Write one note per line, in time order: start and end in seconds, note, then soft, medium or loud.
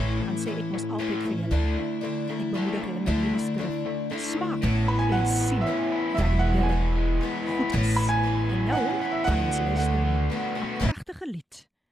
0.00 0.19 A1 medium
0.00 0.47 A2 medium
0.00 0.45 E3 medium
0.00 0.47 A3 medium
0.00 0.47 C#4 medium
0.00 0.48 E4 medium
0.21 0.45 A2 medium
0.21 0.45 E3 medium
0.46 0.71 A2 medium
0.46 0.98 E3 medium
0.46 0.99 A3 soft
0.46 0.99 C#4 medium
0.46 1.01 E4 medium
0.74 0.97 A2 medium
0.74 0.97 E3 medium
0.98 1.24 A2 medium
0.98 1.25 E3 medium
0.98 1.25 A3 medium
0.98 1.25 C#4 medium
0.98 1.23 E4 medium
1.25 1.49 A2 medium
1.25 1.49 E3 medium
1.25 1.50 A3 soft
1.25 1.51 C#4 soft
1.25 1.51 E4 soft
1.51 1.74 D2 medium
1.51 2.00 D3 medium
1.51 2.02 A3 medium
1.51 2.02 D4 medium
1.51 2.04 E4 medium
1.78 2.01 D3 medium
1.78 2.01 A3 medium
2.01 2.28 D3 medium
2.01 2.29 A3 soft
2.01 2.28 D4 medium
2.01 2.26 E4 medium
2.27 2.53 D3 medium
2.27 2.54 A3 soft
2.27 2.55 D4 soft
2.27 2.54 E4 medium
2.54 3.05 D3 medium
2.54 3.07 A3 medium
2.54 3.06 D4 medium
2.54 3.08 E4 medium
2.82 3.05 D3 medium
2.82 3.05 A3 medium
3.06 3.30 D2 medium
3.06 3.57 D3 medium
3.06 3.58 A3 medium
3.06 3.59 D4 medium
3.06 3.59 E4 medium
3.34 3.57 D3 medium
3.34 3.57 A3 medium
3.58 4.09 D3 medium
3.58 4.10 A3 medium
3.58 4.11 D4 medium
3.58 4.12 E4 medium
3.85 4.08 D3 medium
3.85 4.09 A3 medium
4.10 4.62 D3 medium
4.10 4.63 A3 medium
4.10 4.63 D4 medium
4.10 4.63 E4 medium
4.37 4.60 D3 medium
4.37 4.60 A3 medium
4.62 5.62 A1 loud
4.62 5.14 A2 medium
4.62 5.14 E3 medium
4.62 5.16 B3 medium
4.62 5.15 C#4 medium
4.62 5.18 E4 loud
4.88 5.39 B3 medium
4.88 5.02 B5 medium
4.99 5.13 G#5 medium
5.12 5.40 E3 medium
5.12 5.66 F#5 medium
5.16 5.41 B3 medium
5.16 5.41 C#4 medium
5.16 5.39 E4 medium
5.40 6.43 B3 medium
5.40 5.67 C#4 soft
5.40 5.66 E4 medium
5.44 5.66 B3 soft
5.61 6.12 E5 medium
5.67 6.18 E3 medium
5.67 6.18 B3 medium
5.67 6.19 C#4 medium
5.67 6.19 E4 medium
5.92 7.47 E4 medium
6.15 7.17 E1 loud
6.15 6.69 E2 medium
6.15 6.69 B2 medium
6.15 6.69 E3 medium
6.15 6.43 E5 medium
6.19 6.69 G#3 medium
6.19 6.71 B3 medium
6.19 6.72 E4 medium
6.39 6.57 F#5 medium
6.43 6.94 G#3 medium
6.59 6.68 F#5 medium
6.63 7.14 G#5 medium
6.69 7.20 E3 medium
6.69 7.21 G#3 medium
6.69 7.23 B3 medium
6.69 7.23 E4 medium
6.95 7.73 G#3 medium
7.21 7.72 E3 medium
7.21 7.73 G#3 medium
7.21 7.73 B3 medium
7.21 7.73 E4 medium
7.47 7.73 E4 medium
7.72 8.73 A1 loud
7.72 8.24 A2 medium
7.72 8.22 E3 loud
7.72 8.25 B3 medium
7.72 8.25 C#4 medium
7.72 8.25 E4 loud
7.96 8.49 B3 medium
7.96 8.09 B5 medium
8.09 8.71 G#5 loud
8.23 8.74 E3 medium
8.23 8.76 B3 medium
8.23 8.76 C#4 medium
8.23 8.77 E4 medium
8.49 9.52 B3 medium
8.72 9.01 E3 medium
8.72 9.14 F#5 medium
8.76 9.02 B3 medium
8.76 9.02 C#4 medium
8.76 9.00 E4 medium
9.01 9.27 B3 soft
9.01 9.28 C#4 soft
9.01 9.27 E4 soft
9.11 9.25 E5 medium
9.24 10.27 D2 loud
9.24 9.77 D3 medium
9.24 9.79 A3 medium
9.24 9.81 B3 medium
9.24 9.74 F#5 loud
9.29 9.80 F#4 medium
9.53 10.04 A3 medium
9.77 10.28 D3 medium
9.77 10.30 A3 medium
9.77 10.52 F#5 medium
9.81 10.31 B3 medium
9.81 10.32 F#4 medium
10.05 10.83 A3 medium
10.30 10.56 D3 medium
10.30 10.57 A3 medium
10.30 10.56 B3 medium
10.30 10.54 F#4 medium
10.55 10.81 A3 soft
10.55 10.80 B3 soft
10.55 10.82 F#4 medium
10.80 10.92 A1 loud
10.80 10.92 A2 medium
10.80 10.92 E3 medium
10.80 10.92 B3 medium
10.80 10.92 C#4 medium
10.80 10.92 E4 medium